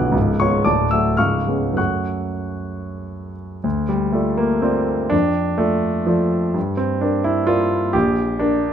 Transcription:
grand piano
Already playing: B0 B1 D3 B3 F#4 C#5 D5 E5 F#5 B5 C#6 D6 E6 F#6
0.12 C#2
0.16 C#1
0.40 C#3 B3 F4 C#5 C#6
0.65 D1 D2 D5 A5 D6
0.91 F#3 A3 F#4 E5 E6
1.17 C#1 C#2 F5 C#6 F6
1.47 G#3 B3 C#4
1.73 F#2 F#3 A3 C#4
1.77 F#5 C#6 F#6
3.64 D2
3.89 G3
4.12 A3 F4 A4 D5
4.37 A#3
4.62 C4 F4 A4 D5
5.10 F2 D4
5.58 A3 F4 A4 D5
6.06 F3 F4 A4 D5
6.54 G2
6.77 C4
7.01 D4 A#4 D5
7.24 E4
7.47 F4 A#4 D5
7.93 A#1 G4
8.39 D4 A#4 D5

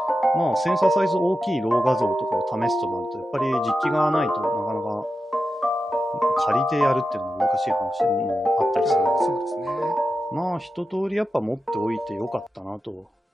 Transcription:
celesta
Already playing: A#4 D5 D#5 F5 G5 A#5 C6 D6 D#6
0.08 C5 A5
0.23 C5 F5 G5
0.53 C5 D#5 A5
0.68 D#5 C6
0.83 A#4 D5 A#5
1.12 D5
1.41 F5
1.71 D5 D#5 C6
1.86 C5 A5
2.01 G4 D#5 A#5
2.32 A#4 C5 D#5 A5
2.62 F4 F5 A#5
2.92 A#4
3.22 C5
3.38 D#5 C6
3.52 A#4 F5 D6
3.68 G5 D#6
3.83 F4 A5 F6
3.98 G5 D#6
4.13 A4 C5 F5 D6
4.29 D#5 C6
4.43 A#4 D5 A#5
4.73 A#4
5.03 D5
5.33 A#4 D#5 C6
5.62 D5 F5 D6
5.92 A#4 D5 A#5
6.22 A#4 D#5 C6
6.36 G5 D#6
6.52 D#5 F5 D6
6.81 D#5 F5 C6
7.11 D#5
7.40 C5 F5 G5
7.70 C5 D#5 A5
8.00 A#4 F5
8.29 D5 F5
8.45 A#4 G5
8.60 G4 C5 A5
8.75 A4 F5
8.90 A#4 D#5 G5
9.05 D5 A#5
9.20 F4 C5 A5
9.51 C5 D#5
9.67 D#5 C6
9.78 A#4 D5
9.82 A#5
9.90 A5
9.97 D5 A#5
11.68 A#4 A#5
11.97 D5
12.27 F5

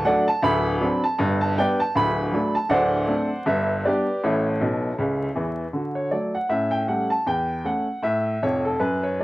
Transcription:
upright piano
0.05 F#3 A3 D4 A4 D5 F#5
0.28 A5
0.43 D1 D2 B5
0.80 F#3 C4 D4
1.04 A5
1.18 G1 G2
1.41 A5
1.58 G3 B3 D4 B4 D5 G5
1.80 A5
1.95 D1 D2 B5
2.32 F#3 A3 D4
2.55 A5
2.69 D1 D2 C5 D5 F#5
3.07 A3 C4 D4
3.46 G1 G2 E5
3.85 G3 B3 D4 G4 B4 D5
4.24 A1 A2 E4 A4 C#5
4.61 B1 B2
4.98 C#2 C#3
5.35 E2 E3
5.73 D3 F#4
5.95 C#5
6.11 F#3 A3 D5
6.35 F#5
6.49 A2 C#4 E5
6.71 G5
6.88 G3 A3 C#4 F#5
7.10 A5
7.26 E2 G5
7.64 A3 C#4 F#5
8.03 A2 E5
8.43 F1 F2 C#5
8.65 A4
8.80 F#2 B4
9.03 C#5
9.20 A3 D4 D5

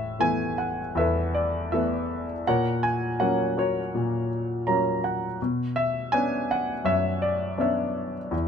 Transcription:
grand piano
Already playing: A2 E5
0.19 E3 A3 B3 G#5
0.58 F#5
0.95 E2 A4 B4 E5
1.34 D5
1.72 E3 A3 B3 A4 B4 E5
2.47 A#2 A#4 C#5 F#5
2.83 G#5
3.20 F#3 A#3 C#4 F#5
3.57 F#4 A#4 C#5
3.95 A#2
4.67 F#3 A#3 C#4 A#5
5.04 F#5
5.42 B2
5.76 E5
6.12 B3 C#4 D4 G#5
6.51 F#5
6.84 F#2 C#5 E5
7.22 D5
7.58 B3 C#4 D4 C#5 E5
8.31 E2

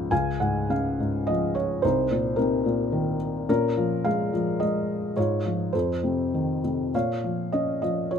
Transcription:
felt piano
Already playing: C#2 G#2 C#3 F3 F4 C#5
0.11 C#2 F5 G#5
0.40 G#2 F#5
0.70 C#3 F5
1.00 G#2
1.27 F3 D#5
1.55 C#5
1.82 C2 D#4 C5
2.11 A#2
2.36 C3 D#4 A#4
2.65 A#2
2.92 D#3
3.49 A#2 C#4 A#4
3.77 F3
4.04 G#3 F5
4.33 F3
4.60 G#3 D#5
5.16 G#2 F4 C#5
5.46 F3
5.73 F2 A4 C5
6.04 C3
6.34 D#3
6.64 C3
6.94 A#2 C#5 F5
7.24 F3
7.52 C#4 D#5
7.82 F3 D#5
8.11 F4 C#5

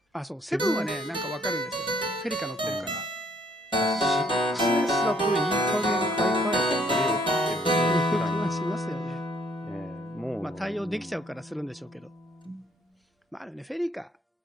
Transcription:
harpsichord
0.60 B4
0.88 G#4
1.15 A4
1.44 B4
1.72 C#5
1.87 B4
2.02 A4
2.31 C#5
2.59 D#5
2.87 E5
3.73 A2 E4 F#5
4.01 C#3 F#4
4.29 B2 D#4
4.59 A#2 E4 G5
4.89 C#3 F#4
5.20 D#3 G4
5.36 F#4
5.51 B2 E4 G#5
5.67 G#4
5.83 G#2 F#4
6.01 E4
6.18 A2 F#4
6.35 E4
6.53 B2 D#4 F#5
6.71 C#4
6.89 C#3 D#4 E5
7.08 E4
7.26 D#3 F#4 D#5
7.46 G#4
7.66 E3 B3 E4 G#4 B4

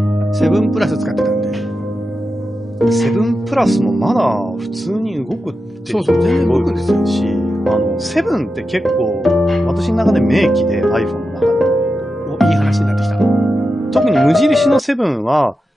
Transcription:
felt piano
Already playing: G#2 D#5
0.40 A#3 C4 D#4
1.18 C5
2.81 A#2 A#4
3.64 G3 A#3 D4
6.08 F2 A#4
6.88 G#3 C4 G#4
7.66 C5
8.85 C5
9.25 F2 D5
10.05 G#3 C4
10.43 C5
10.83 G#4
11.42 A#4
11.61 C5
12.41 G#2 F5
13.19 G#3 A#3 C4
13.96 D#5
14.16 F5
14.35 D#5
14.53 D5
14.72 C5

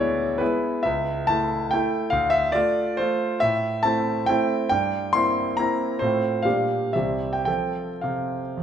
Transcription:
grand piano
Already playing: D2 G#3 B3 E4 C#5 D5 E5
0.38 G#3 B3 E4 B4
0.83 C#2 E5
1.27 A3 E4 A5
1.71 A3 E4 G5
2.10 D2 F5
2.30 E5
2.52 A3 F4 D5
2.97 A3 F4 C5
3.40 A2 E5
3.83 A3 C4 E4 A5
4.26 A3 C4 E4 G5
4.69 G2 G5
5.13 A#3 C4 E4 C6
5.57 A#3 C4 E4 A#5
5.99 A2 A3 C4 F4 C5
6.42 A#2 G3 D4 G4 F5
6.93 C2 G3 C4 G4 E5
7.33 G5
7.45 F3 C4 A4 G5
8.01 C3 F5
8.57 F2

